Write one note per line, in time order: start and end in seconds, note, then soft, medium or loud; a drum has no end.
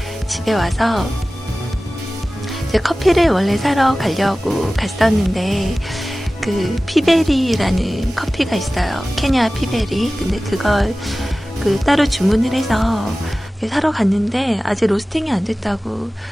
0.00 0.18 A3 medium
0.00 0.45 A3 medium
0.00 0.19 C#4 medium
0.00 0.19 E4 medium
0.00 0.19 G#4 medium
0.00 0.43 G#4 medium
0.00 0.43 E5 loud
0.09 cabasa soft
0.21 0.44 A3 loud
0.21 0.44 C#4 medium
0.21 0.44 E4 medium
0.21 0.44 A4 loud
0.21 kick loud
0.21 snare loud
0.21 cabasa medium
0.34 0.42 E2 medium
0.34 cabasa soft
0.46 0.69 A3 loud
0.46 2.47 B3 medium
0.46 0.69 C#4 medium
0.46 0.69 D4 medium
0.46 2.47 A4 medium
0.46 0.69 A4 loud
0.46 2.47 D6 medium
0.46 open hi-hat loud
0.46 cabasa medium
0.59 0.67 B1 loud
0.59 high conga medium
0.59 low conga medium
0.59 cabasa soft
0.71 0.80 B1 loud
0.71 2.20 A3 medium
0.71 2.20 C#4 medium
0.71 2.20 D4 medium
0.71 2.21 F#4 medium
0.71 kick loud
0.71 cabasa medium
0.85 cabasa soft
0.96 1.05 B1 loud
0.96 open hi-hat loud
0.96 cabasa medium
1.10 1.18 B1 loud
1.22 kick loud
1.22 snare loud
1.22 high conga medium
1.22 cabasa soft
1.36 cabasa soft
1.47 1.55 B1 medium
1.47 open hi-hat loud
1.47 low conga loud
1.47 cabasa loud
1.60 1.68 B2 medium
1.60 cabasa soft
1.73 1.81 A1 loud
1.73 kick loud
1.73 cabasa medium
1.86 high conga medium
1.86 low conga medium
1.86 cabasa soft
1.98 open hi-hat loud
1.98 cabasa medium
2.11 cabasa soft
2.23 2.45 A3 medium
2.23 2.45 C#4 medium
2.23 2.46 D4 medium
2.23 2.46 G#4 loud
2.23 kick loud
2.23 snare loud
2.23 cabasa medium
2.36 2.44 G#2 loud
2.36 cabasa soft
2.48 2.71 B3 loud
2.48 4.73 C#4 medium
2.48 2.71 C#4 medium
2.48 2.71 E4 medium
2.48 4.73 B4 medium
2.48 2.71 C#5 loud
2.48 8.50 E5 loud
2.48 open hi-hat loud
2.48 cabasa loud
2.61 2.69 C#2 loud
2.61 high conga medium
2.61 low conga medium
2.61 cabasa soft
2.73 2.82 C#2 loud
2.73 4.21 B3 medium
2.73 4.22 C#4 medium
2.73 4.22 E4 medium
2.73 4.23 G#4 medium
2.73 kick loud
2.73 cabasa medium
2.87 cabasa soft
2.99 3.07 C#2 loud
2.99 open hi-hat loud
2.99 cabasa loud
3.11 3.19 C#2 loud
3.11 cabasa soft
3.24 kick loud
3.24 snare loud
3.24 high conga medium
3.24 cabasa medium
3.37 cabasa soft
3.49 3.57 C#2 medium
3.49 open hi-hat loud
3.49 low conga loud
3.49 cabasa medium
3.62 3.70 C#3 medium
3.62 cabasa soft
3.75 cabasa medium
3.87 high conga medium
3.87 low conga medium
3.87 cabasa soft
4.00 4.08 B2 loud
4.00 snare medium
4.00 open hi-hat loud
4.00 cabasa loud
4.12 cabasa soft
4.25 snare loud
4.25 cabasa medium
4.38 cabasa soft
4.50 4.58 C#3 medium
4.50 4.72 B3 medium
4.50 4.72 C#4 medium
4.50 4.73 E4 medium
4.50 4.73 G#4 medium
4.50 open hi-hat loud
4.50 cabasa loud
4.63 4.71 G#2 loud
4.63 high conga loud
4.63 low conga medium
4.63 cabasa soft
4.75 4.83 E2 medium
4.75 6.50 D4 medium
4.75 8.50 G#4 medium
4.75 6.24 G#4 medium
4.75 kick loud
4.75 crash medium
4.75 cabasa medium
4.88 cabasa soft
5.00 5.08 E2 loud
5.00 open hi-hat loud
5.00 cabasa medium
5.13 5.21 E2 loud
5.13 cabasa soft
5.26 kick loud
5.26 snare loud
5.26 high conga medium
5.26 cabasa medium
5.39 cabasa soft
5.51 5.59 E2 medium
5.51 open hi-hat loud
5.51 low conga medium
5.51 cabasa loud
5.64 5.71 E1 medium
5.64 cabasa soft
5.76 5.84 D2 loud
5.76 kick loud
5.76 cabasa medium
5.89 high conga medium
5.89 low conga medium
5.89 cabasa soft
6.01 open hi-hat loud
6.01 cabasa loud
6.15 cabasa soft
6.26 6.49 B3 loud
6.26 6.49 D4 medium
6.26 6.49 F#4 medium
6.26 6.49 B4 loud
6.26 kick loud
6.26 snare loud
6.26 cabasa medium
6.39 6.47 C#3 loud
6.39 cabasa soft
6.51 6.74 A3 loud
6.51 8.52 A3 medium
6.51 6.74 C#4 medium
6.51 6.74 E4 loud
6.51 6.74 B4 loud
6.51 open hi-hat loud
6.51 cabasa loud
6.64 6.72 F#2 loud
6.64 high conga medium
6.64 low conga medium
6.64 cabasa soft
6.76 6.85 F#2 loud
6.76 8.25 A3 medium
6.76 8.25 C#4 medium
6.76 8.26 E4 medium
6.76 8.26 G#4 medium
6.76 kick loud
6.76 cabasa medium
6.89 cabasa soft
7.02 7.10 F#2 loud
7.02 open hi-hat loud
7.02 cabasa medium
7.15 7.23 F#2 loud
7.15 cabasa soft
7.27 kick loud
7.27 snare loud
7.27 high conga medium
7.27 cabasa medium
7.40 cabasa soft
7.52 7.61 F#2 medium
7.52 open hi-hat loud
7.52 low conga loud
7.52 cabasa medium
7.66 7.73 F#1 medium
7.66 cabasa soft
7.78 kick loud
7.78 cabasa medium
7.90 high conga medium
7.90 low conga medium
7.90 cabasa soft
8.03 kick medium
8.03 open hi-hat loud
8.03 cabasa medium
8.16 cabasa soft
8.28 8.50 A3 loud
8.28 8.50 C#4 medium
8.28 8.51 E4 medium
8.28 8.51 A4 loud
8.28 kick loud
8.28 snare loud
8.28 cabasa medium
8.41 8.49 E2 medium
8.41 cabasa soft
8.53 8.75 A3 loud
8.53 10.53 B3 medium
8.53 8.76 C#4 medium
8.53 8.76 D4 medium
8.53 10.53 A4 medium
8.53 8.76 A4 loud
8.53 10.53 D6 loud
8.53 open hi-hat loud
8.53 cabasa medium
8.66 8.74 B1 loud
8.66 high conga medium
8.66 low conga loud
8.66 cabasa soft
8.78 8.87 B1 loud
8.78 10.26 A3 medium
8.78 10.27 F#4 medium
8.78 kick loud
8.78 cabasa soft
8.92 cabasa soft
9.04 9.12 B1 loud
9.04 open hi-hat loud
9.04 cabasa medium
9.17 9.24 B1 loud
9.29 kick loud
9.29 snare loud
9.29 high conga loud
9.29 cabasa soft
9.41 cabasa soft
9.54 9.62 B1 medium
9.54 open hi-hat loud
9.54 low conga loud
9.54 cabasa loud
9.67 9.75 B2 medium
9.67 cabasa soft
9.79 9.88 A1 loud
9.79 kick loud
9.79 cabasa medium
9.92 high conga medium
9.92 low conga medium
9.92 cabasa soft
10.04 open hi-hat loud
10.04 cabasa medium
10.17 cabasa soft
10.29 10.52 A3 loud
10.29 10.52 C#4 medium
10.29 10.52 D4 medium
10.29 10.52 G#4 loud
10.29 kick loud
10.29 snare loud
10.29 cabasa medium
10.42 10.50 G#2 loud
10.42 cabasa soft
10.55 10.77 B3 loud
10.55 10.77 C#4 medium
10.55 12.80 C#4 medium
10.55 10.77 E4 medium
10.55 12.80 B4 medium
10.55 10.78 C#5 loud
10.55 13.48 E5 loud
10.55 open hi-hat loud
10.55 cabasa loud
10.68 10.75 C#2 loud
10.68 high conga loud
10.68 low conga medium
10.68 cabasa soft
10.79 10.88 C#2 loud
10.79 12.28 B3 medium
10.79 12.29 E4 medium
10.79 kick loud
10.79 cabasa soft
10.94 cabasa soft
11.05 11.13 C#2 loud
11.05 open hi-hat loud
11.05 cabasa medium
11.18 11.26 C#2 loud
11.18 cabasa soft
11.31 kick loud
11.31 snare loud
11.31 high conga medium
11.31 cabasa medium
11.44 cabasa soft
11.56 11.64 C#2 medium
11.56 open hi-hat loud
11.56 low conga medium
11.56 cabasa medium
11.68 11.76 C#3 medium
11.68 cabasa soft
11.81 kick loud
11.81 cabasa medium
11.94 high conga medium
11.94 low conga medium
11.94 cabasa soft
12.06 kick medium
12.06 open hi-hat loud
12.06 cabasa medium
12.19 cabasa soft
12.31 12.54 B3 medium
12.31 12.54 C#4 medium
12.31 12.54 E4 medium
12.31 12.54 B4 loud
12.31 kick loud
12.31 snare loud
12.31 cabasa medium
12.44 12.52 B2 medium
12.44 cabasa soft
12.56 12.79 B3 loud
12.56 12.79 C#4 medium
12.56 12.79 E4 medium
12.56 12.79 C#5 loud
12.56 open hi-hat loud
12.56 cabasa loud
12.70 12.77 C#2 loud
12.70 high conga loud
12.70 low conga medium
12.70 cabasa soft
12.81 12.90 E2 loud
12.81 13.48 B3 medium
12.81 13.48 D4 medium
12.81 13.48 F#4 medium
12.81 13.48 G#4 medium
12.81 kick loud
12.81 cabasa soft
12.95 cabasa soft
13.07 13.15 E2 loud
13.07 open hi-hat loud
13.07 cabasa medium
13.20 13.28 E2 loud
13.33 kick loud
13.33 snare loud
13.33 high conga loud
13.33 cabasa medium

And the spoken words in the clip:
집에 와서 이제 커피를 원래 사러 가려고 갔었는데 그 피베리라는 커피가 있어요. 케냐 피베리. 근데 그걸 그 따로 주문을 해서 사러 갔는데 아직 로스팅이 안 됐다고